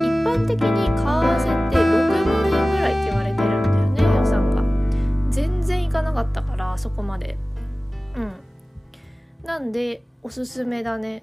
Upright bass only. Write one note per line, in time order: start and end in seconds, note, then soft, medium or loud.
0.00 0.29 D2 medium
0.34 0.83 A1 medium
0.86 1.68 A1 medium
1.73 2.22 E2 medium
2.25 3.06 D2 medium
3.11 3.60 A1 medium
3.64 3.95 G1 medium
3.99 8.23 G1 loud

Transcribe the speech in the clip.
一般的に為替って6万円ぐらいって言われてるんだよね予算が。全然いかなかったからそこまで。うん。なんでおすすめだね。